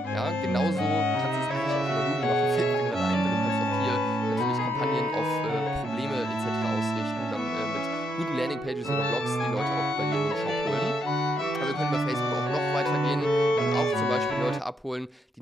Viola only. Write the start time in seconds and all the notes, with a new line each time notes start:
0.05 C4
0.77 C#4
1.14 D#4
1.50 E4
1.86 F#4
2.22 G#4
2.93 C#4
4.39 D#4
5.88 C#4
6.06 D4
6.25 E4
6.42 F#4
6.62 E4
6.98 D4
7.18 C#4
7.36 B3
7.73 C#4
7.92 D4
8.09 E4
8.47 F#4
8.66 G#4
8.84 A4
9.59 E4
9.95 F#4
10.14 G#4
10.32 A4
11.05 F#4
11.41 G4
11.78 D4
12.13 F#4
13.21 A4
13.58 G#4
13.93 F#4
14.30 E4
14.48 D4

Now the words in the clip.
Ja, genauso kannst du es eigentlich auch über Google machen, fällt mir gerade ein, weil du kannst auch hier natürlich Kampagnen auf äh, Probleme etc. ausrichten und dann äh, mit guten Landingpages oder Blogs die Leute auch bei dir in den Shop holen. Aber wir können bei Facebook auch noch weitergehen und auch zum Beispiel Leute abholen, die